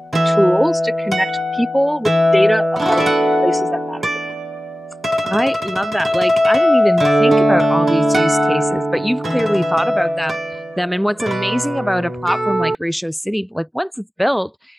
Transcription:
Already playing: E3 B4 D5 F#5
0.13 E3 E5
1.11 F#5
2.05 E3 E5
2.65 D5
2.76 B3 D4
2.82 E4 F#4
2.88 A4 B4
2.98 D5 E5
3.06 F#5
4.03 D5
5.04 E5
5.12 E5
5.18 E5
5.26 E5
5.33 E5
5.38 E5
5.46 E5
5.54 E5
5.62 E5
5.68 E5
5.75 E5
5.83 E5
5.92 E5
6.00 E5
6.05 E5
6.14 E5
6.21 E5
6.29 E5
6.36 E5
6.45 F#5
6.54 E5
6.98 D3 E5
7.05 D5
7.31 A3
7.60 D4
7.87 E4
8.14 A4 F#5
9.24 E3 E5
9.30 E5
9.39 E5
9.46 E5
9.54 E5
9.62 E5
9.77 E5
10.07 D5
10.29 D5
10.88 B4
11.20 D5
11.26 B2
11.31 B4
12.27 A4

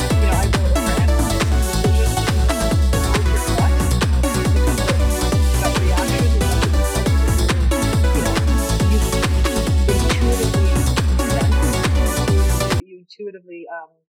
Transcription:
0.00 tambourine
0.10 E4 A4 C#5 E5, kick, closed hi-hat, tambourine
0.21 tambourine
0.32 A1, kick, open hi-hat
0.43 A1, closed hi-hat, tambourine
0.54 kick, clap, closed hi-hat, tambourine
0.65 A1, tambourine
0.75 E4 A4 C#5 E5, open hi-hat, mid tom
0.86 A1, closed hi-hat, tambourine
0.97 kick, closed hi-hat, tambourine
1.08 D4 E4 A4 D5, tambourine
1.19 A1, open hi-hat, mid tom
1.30 G1 E4 A4 C#5 E5, closed hi-hat, tambourine
1.41 kick, clap, closed hi-hat
1.51 A2 F#4 A4 C#5 F#5, mid tom, tambourine
1.62 open hi-hat
1.73 A1, closed hi-hat, tambourine
1.84 F#4 A4 C#5 F#5, kick, closed hi-hat, tambourine
1.95 open hi-hat, tambourine
2.06 A1, open hi-hat
2.17 A1 F#4 A4 C#5 F#5, closed hi-hat, tambourine
2.28 kick, clap, closed hi-hat, tambourine
2.39 A1, tambourine
2.49 E4 A4 C#5 E5, clap, open hi-hat, mid tom
2.60 A1, closed hi-hat, tambourine
2.71 kick, closed hi-hat, mid tom, tambourine
2.82 tambourine
2.93 A1 C#4 F#4 A4 C#5, kick, open hi-hat
3.03 A1, closed hi-hat, tambourine
3.14 kick, clap, closed hi-hat, tambourine
3.25 A1 B3 E4 F#4 B4, tambourine
3.36 open hi-hat
3.47 A1, closed hi-hat, tambourine
3.58 C#4 D4 F#4 C#5, kick, closed hi-hat, tambourine
3.69 tambourine
3.80 B1, kick, open hi-hat
3.91 B1, closed hi-hat, tambourine
4.02 kick, clap, closed hi-hat, tambourine
4.13 B1, tambourine
4.23 C#4 D4 F#4 C#5, open hi-hat, mid tom
4.34 B1, closed hi-hat, tambourine
4.45 kick, closed hi-hat, tambourine
4.56 B3 D4 F#4 B4, tambourine
4.67 B1, open hi-hat, mid tom
4.78 A1 C#4 D4 F#4 C#5, closed hi-hat, tambourine
4.89 kick, clap, closed hi-hat, tambourine
4.99 F#1 D4 F#4 B4 D5, mid tom, tambourine
5.10 open hi-hat
5.21 B1, closed hi-hat, tambourine
5.32 D4 G4 B4 D5, kick, closed hi-hat, tambourine
5.42 open hi-hat, tambourine
5.54 B1, open hi-hat
5.65 B1 D4 G4 B4 D5, closed hi-hat, tambourine
5.76 kick, clap, closed hi-hat, tambourine
5.86 B1, tambourine
5.97 C#4 E4 G4 C#5, clap, open hi-hat, mid tom
6.08 B1, closed hi-hat, tambourine
6.18 kick, closed hi-hat, mid tom, tambourine
6.30 tambourine
6.41 B1 B3 E4 G4 B4, kick, open hi-hat
6.51 A1, closed hi-hat, tambourine
6.62 kick, clap, closed hi-hat, tambourine
6.73 F#1 D4 G4 B4 D5, tambourine
6.84 open hi-hat
6.95 B1, closed hi-hat, tambourine
7.06 C#4 E4 A4 C#5, kick, closed hi-hat, tambourine
7.17 tambourine
7.28 A1, kick, open hi-hat
7.38 A1, closed hi-hat, tambourine
7.49 kick, clap, closed hi-hat, tambourine
7.60 A1, tambourine
7.71 C#4 E4 A4 C#5, open hi-hat, mid tom
7.82 A1, closed hi-hat, tambourine
7.93 kick, closed hi-hat, tambourine
8.04 B3 C#4 E4 B4, tambourine
8.15 A1, open hi-hat, mid tom
8.25 G1 C#4 E4 A4 C#5, closed hi-hat, tambourine
8.36 kick, clap, closed hi-hat, tambourine
8.47 A2 C#4 E4 A4 C#5, mid tom, tambourine
8.58 open hi-hat
8.69 A1, closed hi-hat, tambourine
8.80 C#4 F#4 A4 C#5, kick, closed hi-hat, tambourine
8.91 open hi-hat, tambourine
9.02 A1, open hi-hat
9.12 A1 C#4 F#4 A4 C#5, closed hi-hat, tambourine
9.23 kick, clap, closed hi-hat, tambourine
9.34 A1, tambourine
9.45 C#4 F#4 A4 C#5, clap, open hi-hat, mid tom
9.56 A1, closed hi-hat, tambourine
9.66 kick, closed hi-hat, mid tom, tambourine
9.78 tambourine
9.89 A1 B3 E4 F#4 B4, kick, open hi-hat
9.99 A1, closed hi-hat, tambourine
10.10 kick, clap, closed hi-hat, tambourine
10.21 A1 F#3 A3 C#4 F#4, tambourine
10.32 open hi-hat
10.43 A1, closed hi-hat, tambourine
10.53 D3 B3 C#4 D4 F#4 C#5, kick, closed hi-hat, tambourine
10.65 tambourine
10.76 B1, kick, open hi-hat
10.86 B1, closed hi-hat, tambourine
10.97 kick, clap, closed hi-hat, tambourine
11.08 B1, tambourine
11.19 C#4 D4 F#4 C#5, open hi-hat, mid tom
11.30 B1, closed hi-hat, tambourine
11.41 kick, closed hi-hat, tambourine
11.52 B3 D4 F#4 B4, tambourine
11.62 B1, open hi-hat, mid tom
11.73 A1 C#4 D4 F#4 C#5, closed hi-hat, tambourine
11.84 kick, clap, closed hi-hat, tambourine
11.95 F#1 D4 F#4 B4 D5, mid tom, tambourine
12.06 open hi-hat
12.16 B1, closed hi-hat, tambourine
12.28 E3 G3 D4 G4 B4 D5, kick, closed hi-hat, tambourine
12.38 open hi-hat, tambourine
12.49 B1, open hi-hat
12.60 B1 D4 G4 B4 D5, closed hi-hat, tambourine
12.70 kick, clap, closed hi-hat, tambourine

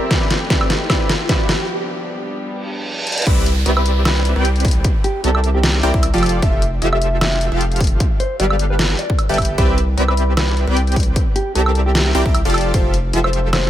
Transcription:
Already playing: F3 A3 C4 E4 G4, riser
0.11 C4 G4 B4 D5 E5, kick, snare, closed hi-hat
0.30 snare, closed hi-hat
0.50 C4 G4 B4 D5 E5, kick, snare, closed hi-hat
0.61 high woodblock
0.70 snare, closed hi-hat
0.90 C4 G4 B4 D5 E5, kick, snare, closed hi-hat, high woodblock
1.09 snare, closed hi-hat
1.29 C4 G4 B4 D5 E5, kick, snare, closed hi-hat
1.49 snare, closed hi-hat
1.69 G3 B3 D4
2.48 reverse cymbal
3.07 closed hi-hat
3.12 closed hi-hat
3.18 closed hi-hat
3.22 closed hi-hat
3.26 C2 C4 G4 B4 D5 E5, kick, closed hi-hat, crash, downlifter
3.46 closed hi-hat
3.66 C2 C4 G4 B4 D5 E5, closed hi-hat
3.77 B4, high woodblock
3.86 closed hi-hat
4.05 B4, snare, closed hi-hat, high woodblock
4.25 closed hi-hat
4.36 C2 C4 G4 B4 D5 G5
4.45 closed hi-hat
4.56 closed hi-hat
4.60 closed hi-hat
4.65 kick, closed hi-hat, open hi-hat
4.71 closed hi-hat
4.84 kick, closed hi-hat
5.04 G4, closed hi-hat
5.24 C2 C4 G4 A4 A#4 D5 E5, closed hi-hat
5.35 high woodblock
5.44 closed hi-hat
5.54 G4
5.63 snare, closed hi-hat
5.83 C2 C4 E4 G4 A#4 D5 G5, closed hi-hat
5.94 C2 G4 D5, kick
6.03 closed hi-hat, high woodblock
6.14 F1 F3 F4 G4 A4 D5, closed hi-hat
6.18 closed hi-hat
6.23 closed hi-hat, open hi-hat, high woodblock
6.29 closed hi-hat
6.42 F1 F3 F4 G4 A4 E5, kick, closed hi-hat
6.62 closed hi-hat
6.82 F1 F3 F4 G4 A4 E5, closed hi-hat
6.93 E5, high woodblock
7.02 closed hi-hat
7.21 E5, snare, closed hi-hat, high woodblock
7.41 closed hi-hat
7.52 F1 F3 F4 G4 A4 F5
7.61 closed hi-hat
7.72 closed hi-hat
7.76 closed hi-hat
7.81 kick, closed hi-hat, open hi-hat
7.87 closed hi-hat
8.00 kick, closed hi-hat
8.20 C5, closed hi-hat
8.40 G1 G3 G4 A4 B4 D5 F5, closed hi-hat
8.50 high woodblock
8.59 closed hi-hat
8.70 B4
8.79 snare, closed hi-hat
8.99 D5, closed hi-hat
9.10 kick
9.19 closed hi-hat, high woodblock
9.29 G1 G3 G4 A4 B4 E5 G5, closed hi-hat
9.34 closed hi-hat
9.38 kick, closed hi-hat, open hi-hat, high woodblock
9.45 closed hi-hat
9.58 C2 C4 G4 B4 D5 E5, kick, closed hi-hat
9.78 closed hi-hat
9.98 C2 C4 G4 B4 D5 E5, closed hi-hat
10.08 B4, high woodblock
10.17 closed hi-hat
10.37 B4, snare, closed hi-hat, high woodblock
10.57 closed hi-hat
10.68 C2 C4 G4 B4 D5 G5
10.77 closed hi-hat
10.87 closed hi-hat
10.92 closed hi-hat
10.96 kick, closed hi-hat, open hi-hat
11.03 closed hi-hat
11.16 kick, closed hi-hat
11.36 G4, closed hi-hat
11.55 C2 C4 G4 A4 A#4 D5 E5, closed hi-hat
11.66 high woodblock
11.75 closed hi-hat
11.86 G4
11.95 snare, closed hi-hat
12.15 C2 C4 E4 G4 A#4 D5 G5, closed hi-hat
12.26 C2 C4, kick
12.35 closed hi-hat, high woodblock
12.45 F1 F3 F4 G4 A4 D5, closed hi-hat
12.50 closed hi-hat
12.54 closed hi-hat, open hi-hat, high woodblock
12.61 closed hi-hat
12.74 F1 F3 F4 G4 A4 C5 E5, kick, closed hi-hat
12.94 closed hi-hat
13.13 F1 F3 F4 G4 A4 E5, closed hi-hat
13.24 C5, high woodblock
13.33 closed hi-hat
13.53 C5, snare, closed hi-hat, high woodblock

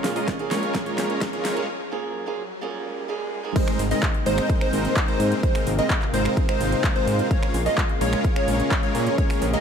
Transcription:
Already playing: G#4 C#5 F5 A#5, riser
0.04 A#1 A#2 A#3 C#4 F4 G#4, snare, open hi-hat
0.16 G#3 C#4 F4 A#4 D#5, open hi-hat
0.28 kick, snare, closed hi-hat
0.39 A#2 A#3 C#4 F4 G#4, closed hi-hat
0.51 A#1 G#3 C#4 F4 A#4 C#5, snare, open hi-hat
0.63 closed hi-hat
0.74 A#2 A#3 C#4 F4 G#4, kick, snare, closed hi-hat
0.86 G#3 C#4 F4 A#4 C#5, closed hi-hat
0.98 A#1, snare, open hi-hat
1.10 closed hi-hat
1.21 A#2 A#3 C#4 F4 G#4, kick, snare, closed hi-hat
1.33 G#3 C#4 F4 A#4 C#5, closed hi-hat
1.45 A#2, snare, open hi-hat
1.56 A#2 A#3 C#4 F4 G#4, closed hi-hat
1.91 A#2 A#3 C#4 F4 G#4
2.26 A#2 A#3 C#4 F4 G#4
2.61 A#2 A#3 C#4 F4 G#4, swell
3.08 A#2 A#3 C#4 F4 G#4
3.43 G#2 A#3 C#4 F4 G#4
3.56 C3 G#3 A#3 C4 D#4 A#4 C5, kick, closed hi-hat, crash
3.68 finger snap, closed hi-hat
3.79 G#1, open hi-hat
3.91 G#3 C4 D#4 A#4 D#5, open hi-hat
4.03 kick, clap, closed hi-hat
4.14 closed hi-hat
4.26 G#1 G#3 C4 D#4 A#4 C5, open hi-hat
4.38 finger snap, closed hi-hat
4.50 kick, closed hi-hat
4.61 G#3 C4 D#4 A#4 C5, finger snap, closed hi-hat
4.73 G#1, open hi-hat
4.85 closed hi-hat
4.96 kick, clap, closed hi-hat
5.08 G#3 C4 D#4 A#4 C5, closed hi-hat
5.20 G#2, open hi-hat
5.32 closed hi-hat
5.43 C4 F4 A#4 C5, kick, closed hi-hat
5.55 finger snap, open hi-hat
5.67 G#1, open hi-hat
5.79 G#3 C4 D#4 A#4 D#5, closed hi-hat
5.90 kick, clap, closed hi-hat
6.02 clap, closed hi-hat
6.13 G#1 G#3 C4 D#4 A#4 C5, open hi-hat
6.25 finger snap, closed hi-hat
6.37 kick, closed hi-hat
6.49 G#3 C4 D#4 A#4 C5, finger snap, closed hi-hat
6.60 G#1, open hi-hat
6.72 closed hi-hat
6.84 kick, clap, closed hi-hat
6.96 G#3 C4 D#4 A#4 C5, closed hi-hat
7.07 G#2, open hi-hat
7.19 closed hi-hat
7.31 C#3 G#3 A#3 C#4 F4 A#4 C#5, kick, closed hi-hat
7.43 finger snap, closed hi-hat
7.54 A#1, open hi-hat
7.66 G#3 C#4 F4 A#4 D#5, open hi-hat
7.78 kick, clap, closed hi-hat
7.89 closed hi-hat
8.01 A#1 G#3 C#4 F4 A#4 C#5, open hi-hat
8.13 finger snap, closed hi-hat
8.24 kick, closed hi-hat
8.36 G#3 C#4 F4 A#4 C#5, finger snap, closed hi-hat
8.48 A#1, open hi-hat
8.60 closed hi-hat
8.71 kick, clap, closed hi-hat
8.83 G#3 C#4 F4 A#4 C#5, closed hi-hat
8.95 A#2, open hi-hat
9.07 closed hi-hat
9.18 G#3 C#4 F4 G4 A#4 C#5, kick, closed hi-hat
9.30 finger snap, open hi-hat
9.42 A#1, open hi-hat
9.53 G#3 C#4 F4 A#4 D#5, closed hi-hat

